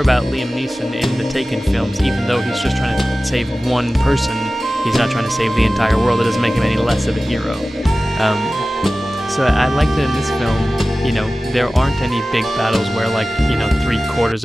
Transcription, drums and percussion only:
0.05 kick, ride
0.38 ride
0.70 ride
1.01 snare, ride
1.33 ride
1.67 kick, ride
1.99 kick, ride
2.32 ride
2.65 ride
2.97 snare, ride
3.30 ride
3.63 ride
3.95 kick, ride
4.28 ride
4.60 ride
4.93 snare, ride
5.26 ride
5.58 kick, ride
5.90 kick, ride
6.24 ride
6.55 ride
6.89 snare, ride
7.21 ride
7.53 ride
7.85 kick, ride
8.19 ride
8.52 ride
8.84 snare, ride
9.17 ride
9.49 kick, ride
9.81 kick, ride
10.14 ride
10.46 ride
10.78 snare, ride
11.11 ride
11.44 ride
11.76 kick, ride
12.08 ride
12.41 ride
12.73 snare, ride
13.06 ride
13.39 kick, ride
13.71 kick, ride
14.04 ride

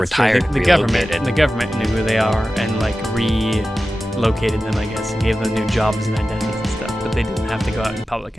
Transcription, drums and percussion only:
0.41 kick, closed hi-hat
0.53 closed hi-hat
0.65 kick, closed hi-hat
0.77 closed hi-hat
0.89 kick, snare, closed hi-hat
1.01 closed hi-hat
1.13 closed hi-hat
1.25 closed hi-hat
1.37 kick, closed hi-hat
1.49 closed hi-hat
1.61 closed hi-hat
1.73 closed hi-hat
1.85 kick, snare, closed hi-hat
1.97 closed hi-hat
2.08 closed hi-hat
2.21 closed hi-hat
2.33 kick, closed hi-hat
2.45 closed hi-hat
2.57 snare, closed hi-hat
2.69 closed hi-hat
2.81 kick, snare, closed hi-hat
2.93 closed hi-hat
3.05 closed hi-hat
3.17 closed hi-hat
3.29 kick, closed hi-hat
3.41 closed hi-hat
3.53 kick, closed hi-hat
3.65 closed hi-hat
3.77 kick, snare, closed hi-hat
3.89 closed hi-hat
4.01 closed hi-hat
4.13 closed hi-hat
4.25 kick, closed hi-hat
4.37 closed hi-hat
4.49 kick, closed hi-hat
4.61 closed hi-hat
4.73 kick, snare, closed hi-hat
4.85 closed hi-hat
4.97 closed hi-hat
5.09 closed hi-hat
5.21 kick, closed hi-hat
5.33 closed hi-hat
5.45 closed hi-hat
5.57 closed hi-hat
5.69 kick, snare, closed hi-hat
5.81 closed hi-hat
5.93 closed hi-hat
6.05 closed hi-hat
6.17 kick, closed hi-hat
6.29 closed hi-hat
6.41 snare, closed hi-hat
6.53 closed hi-hat
6.65 kick, snare, closed hi-hat
6.77 closed hi-hat
6.89 closed hi-hat
7.01 closed hi-hat
7.13 kick, closed hi-hat
7.25 closed hi-hat
7.37 kick, closed hi-hat
7.49 closed hi-hat
7.61 kick, snare, closed hi-hat
7.73 closed hi-hat
7.85 closed hi-hat
7.97 closed hi-hat

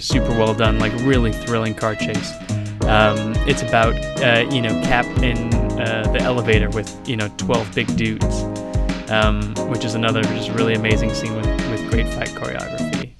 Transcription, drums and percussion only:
0.12 kick, closed hi-hat
0.30 closed hi-hat
0.47 closed hi-hat
0.64 kick, closed hi-hat
0.80 snare, closed hi-hat
0.98 closed hi-hat
1.13 kick, closed hi-hat
1.33 closed hi-hat
1.47 closed hi-hat
1.66 closed hi-hat
1.81 closed hi-hat
1.99 closed hi-hat
2.14 snare, closed hi-hat
2.33 closed hi-hat
2.49 closed hi-hat
2.66 closed hi-hat
2.82 kick, closed hi-hat
3.00 closed hi-hat
3.16 closed hi-hat
3.34 kick, closed hi-hat
3.50 snare, closed hi-hat
3.68 closed hi-hat
3.83 kick, closed hi-hat
4.02 closed hi-hat
4.17 closed hi-hat
4.35 closed hi-hat
4.51 closed hi-hat
4.69 closed hi-hat
4.84 snare, closed hi-hat
5.03 closed hi-hat
5.16 kick, closed hi-hat
5.36 closed hi-hat
5.52 kick, closed hi-hat
5.70 closed hi-hat
5.86 closed hi-hat
6.04 kick, closed hi-hat
6.19 snare, closed hi-hat
6.38 closed hi-hat
6.53 kick, closed hi-hat
6.72 closed hi-hat
6.87 closed hi-hat
7.05 closed hi-hat
7.20 closed hi-hat
7.39 closed hi-hat
7.54 snare, closed hi-hat
7.72 closed hi-hat
7.88 closed hi-hat
8.05 closed hi-hat
8.21 kick, closed hi-hat
8.39 closed hi-hat
8.56 closed hi-hat
8.74 kick, closed hi-hat
8.89 snare, closed hi-hat
9.07 closed hi-hat
9.22 kick, closed hi-hat
9.42 closed hi-hat
9.56 closed hi-hat
9.75 closed hi-hat
9.90 closed hi-hat
10.08 closed hi-hat
10.23 snare, closed hi-hat
10.42 closed hi-hat
10.58 snare, closed hi-hat
10.75 closed hi-hat
10.91 kick, closed hi-hat
11.09 closed hi-hat
11.25 closed hi-hat
11.43 kick, closed hi-hat
11.59 snare, closed hi-hat
11.77 closed hi-hat
11.92 kick, closed hi-hat
12.11 closed hi-hat
12.26 closed hi-hat
12.44 closed hi-hat
12.60 closed hi-hat
12.78 closed hi-hat
12.93 snare, closed hi-hat

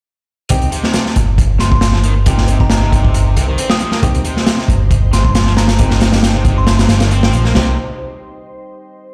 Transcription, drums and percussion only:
0.49 kick, closed hi-hat
0.62 closed hi-hat
0.72 closed hi-hat
0.84 snare
0.93 snare, closed hi-hat
1.06 snare
1.16 kick, closed hi-hat
1.38 kick, closed hi-hat
1.59 snare, closed hi-hat
1.72 kick
1.81 snare, closed hi-hat
1.93 snare
2.04 closed hi-hat
2.26 kick, closed hi-hat
2.38 snare
2.48 closed hi-hat
2.60 kick
2.70 snare, closed hi-hat
2.92 kick, closed hi-hat
3.05 kick
3.14 closed hi-hat
3.37 closed hi-hat
3.58 closed hi-hat
3.70 snare
3.79 closed hi-hat
3.92 snare
4.03 kick, closed hi-hat
4.15 closed hi-hat
4.25 closed hi-hat
4.37 snare
4.47 snare, closed hi-hat
4.59 snare
4.68 kick, closed hi-hat
4.91 kick, closed hi-hat
5.13 snare, closed hi-hat
5.25 kick
5.35 snare, closed hi-hat
5.46 snare
5.57 snare, closed hi-hat
5.68 snare, closed hi-hat
5.79 kick, closed hi-hat
5.91 snare
6.01 snare, closed hi-hat
6.13 snare, closed hi-hat
6.23 snare, closed hi-hat
6.45 kick, closed hi-hat
6.67 snare, closed hi-hat
6.79 snare, closed hi-hat
6.89 snare, closed hi-hat
7.00 snare, closed hi-hat
7.11 closed hi-hat
7.23 snare
7.33 closed hi-hat
7.45 snare
7.55 snare, splash

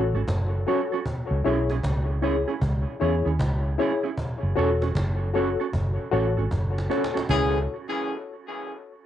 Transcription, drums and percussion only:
0.13 cajon slap
0.28 cajon bass, cajon slap
0.52 cajon slap
0.67 cajon slap
0.91 cajon slap
1.06 cajon bass
1.30 cajon slap
1.45 cajon slap
1.70 cajon slap
1.83 cajon bass, cajon slap
2.08 cajon slap
2.22 cajon slap
2.47 cajon slap
2.62 cajon bass
2.86 cajon slap
3.01 cajon slap
3.25 cajon slap
3.40 cajon bass, cajon slap
3.64 cajon slap
3.79 cajon slap
4.03 cajon slap
4.18 cajon bass
4.43 cajon slap
4.57 cajon slap
4.82 cajon slap
4.95 cajon bass, cajon slap
5.20 cajon slap
5.34 cajon slap
5.59 cajon slap
5.73 cajon bass
5.98 cajon slap
6.13 cajon slap
6.37 cajon slap
6.51 cajon bass, cajon slap
6.75 cajon slap
6.78 cajon slap
6.91 cajon slap
7.04 cajon slap
7.15 cajon slap
7.17 cajon slap
7.29 cajon bass

